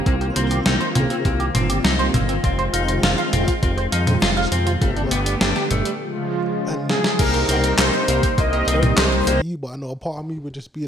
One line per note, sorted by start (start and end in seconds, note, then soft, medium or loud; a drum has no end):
0.00 4.78 D#3 medium
0.00 2.40 A#3 medium
0.00 4.78 C4 medium
0.06 0.31 C2 loud
0.06 0.29 A#3 medium
0.06 0.14 C4 medium
0.06 4.77 F4 medium
0.06 kick loud
0.06 closed hi-hat soft
0.21 0.26 G4 loud
0.21 closed hi-hat soft
0.36 0.61 C2 medium
0.36 0.59 C4 medium
0.36 0.43 C5 medium
0.36 closed hi-hat medium
0.51 0.58 G4 medium
0.51 closed hi-hat soft
0.66 0.78 C2 medium
0.66 0.73 C4 loud
0.66 0.88 D#4 medium
0.66 snare loud
0.66 closed hi-hat soft
0.80 0.88 C5 loud
0.80 closed hi-hat soft
0.95 1.08 C2 medium
0.95 1.18 A#3 medium
0.95 1.03 C4 medium
0.95 closed hi-hat medium
0.95 mid tom medium
1.10 1.15 C4 loud
1.10 closed hi-hat soft
1.25 1.50 C2 loud
1.25 1.48 A#3 medium
1.25 1.32 C4 medium
1.25 kick loud
1.25 closed hi-hat soft
1.40 1.44 G4 loud
1.40 closed hi-hat soft
1.55 1.80 G1 medium
1.55 1.78 C4 medium
1.55 1.62 C5 medium
1.55 closed hi-hat medium
1.55 mid tom loud
1.69 1.77 G4 medium
1.69 closed hi-hat medium
1.84 2.10 C2 medium
1.84 1.92 C4 loud
1.84 2.07 D#4 medium
1.84 snare loud
1.84 closed hi-hat soft
1.99 2.07 C5 loud
1.99 closed hi-hat soft
2.14 2.39 G1 medium
2.14 2.37 A#3 medium
2.14 2.21 C4 medium
2.14 kick medium
2.14 closed hi-hat medium
2.14 mid tom medium
2.29 2.33 C4 loud
2.29 closed hi-hat soft
2.44 2.69 F1 loud
2.44 4.79 G#3 medium
2.44 2.67 C4 medium
2.44 2.51 F4 medium
2.44 kick loud
2.44 closed hi-hat soft
2.59 2.63 C5 loud
2.59 closed hi-hat soft
2.73 2.99 F1 medium
2.73 2.96 D#4 medium
2.73 2.81 F5 medium
2.73 closed hi-hat medium
2.88 2.96 C5 medium
2.88 closed hi-hat medium
3.03 3.16 F1 medium
3.03 3.11 F4 loud
3.03 3.26 F4 medium
3.03 snare loud
3.03 closed hi-hat soft
3.18 3.25 F5 loud
3.18 closed hi-hat soft
3.33 3.45 F1 medium
3.33 3.56 C4 medium
3.33 3.40 F4 medium
3.33 closed hi-hat medium
3.33 mid tom medium
3.48 3.52 F4 loud
3.48 kick medium
3.48 closed hi-hat soft
3.63 3.88 F1 loud
3.63 3.85 C4 medium
3.63 3.70 F4 medium
3.63 kick loud
3.63 closed hi-hat medium
3.77 3.82 C5 loud
3.77 closed hi-hat soft
3.92 4.17 F2 medium
3.92 4.15 D#4 medium
3.92 4.00 F5 medium
3.92 closed hi-hat medium
4.07 4.15 C5 medium
4.07 closed hi-hat medium
4.07 mid tom loud
4.22 4.47 F1 medium
4.22 4.30 F4 loud
4.22 4.45 F4 medium
4.22 snare loud
4.22 closed hi-hat soft
4.37 4.44 F5 loud
4.37 closed hi-hat soft
4.52 4.77 F2 medium
4.52 4.75 C4 medium
4.52 4.59 F4 medium
4.52 closed hi-hat medium
4.67 4.71 F4 loud
4.67 closed hi-hat medium
4.81 5.07 G1 loud
4.81 5.99 D3 medium
4.81 4.89 G3 medium
4.81 5.04 A3 medium
4.81 5.99 A3 medium
4.81 5.99 B3 medium
4.81 5.99 G4 medium
4.81 kick loud
4.81 closed hi-hat medium
4.96 5.01 D4 loud
4.96 closed hi-hat soft
5.11 5.36 G1 medium
5.11 5.34 B3 medium
5.11 5.19 G4 medium
5.11 closed hi-hat loud
5.26 5.34 D4 medium
5.26 closed hi-hat medium
5.41 5.53 G1 medium
5.41 5.48 G3 loud
5.41 5.64 D4 medium
5.41 snare loud
5.41 closed hi-hat medium
5.56 5.63 G4 loud
5.56 snare soft
5.56 closed hi-hat soft
5.71 5.83 G1 medium
5.71 5.78 G3 medium
5.71 5.93 A3 medium
5.71 closed hi-hat medium
5.71 mid tom medium
5.85 5.90 G3 loud
5.85 closed hi-hat medium
6.00 7.18 C#3 medium
6.00 7.18 F3 medium
6.00 7.18 G#3 medium
6.00 7.18 F4 medium
6.89 7.20 G#4 loud
6.89 snare medium
7.04 snare medium
7.19 7.44 C2 loud
7.19 9.42 C3 medium
7.19 9.42 G3 medium
7.19 9.42 A#3 medium
7.19 7.42 A#3 medium
7.19 7.60 C4 medium
7.19 7.60 D#4 medium
7.19 9.42 D#4 medium
7.19 7.60 G4 medium
7.19 7.80 A#4 loud
7.19 7.60 A#4 medium
7.19 7.60 C5 medium
7.19 kick loud
7.19 closed hi-hat medium
7.19 crash loud
7.34 closed hi-hat soft
7.49 7.74 C2 medium
7.49 7.72 C4 medium
7.49 closed hi-hat loud
7.64 8.05 C4 medium
7.64 8.05 D#4 medium
7.64 8.05 G4 medium
7.64 8.05 A#4 medium
7.64 8.05 C5 medium
7.64 closed hi-hat medium
7.78 7.91 C2 medium
7.78 8.01 D#4 medium
7.78 8.40 C5 loud
7.78 snare loud
7.78 clap loud
7.78 closed hi-hat medium
7.93 closed hi-hat soft
8.08 8.21 C2 medium
8.08 8.31 A#3 medium
8.08 8.26 C4 medium
8.08 8.26 D#4 medium
8.08 8.26 G4 medium
8.08 8.26 A#4 medium
8.08 8.26 C5 loud
8.08 closed hi-hat loud
8.23 kick loud
8.23 closed hi-hat medium
8.38 8.63 C2 loud
8.38 8.61 A#3 medium
8.38 8.99 D#5 loud
8.38 kick loud
8.38 closed hi-hat medium
8.53 8.94 C4 loud
8.53 8.94 D#4 medium
8.53 8.94 G4 medium
8.53 8.94 A#4 medium
8.53 8.94 D#5 loud
8.53 closed hi-hat soft
8.67 8.93 C2 loud
8.67 8.90 C4 medium
8.67 closed hi-hat loud
8.83 closed hi-hat medium
8.83 mid tom medium
8.97 9.22 C2 medium
8.97 9.23 C4 medium
8.97 9.23 D#4 medium
8.97 9.20 D#4 medium
8.97 9.23 G4 medium
8.97 9.23 A#4 medium
8.97 9.42 C5 loud
8.97 9.23 C5 medium
8.97 snare loud
8.97 clap loud
8.97 closed hi-hat medium
9.12 closed hi-hat soft
9.27 9.42 C2 medium
9.27 9.42 A#3 medium
9.27 9.42 C4 loud
9.27 9.42 D#4 medium
9.27 9.42 G4 medium
9.27 9.42 A#4 medium
9.27 9.42 C5 loud
9.27 closed hi-hat loud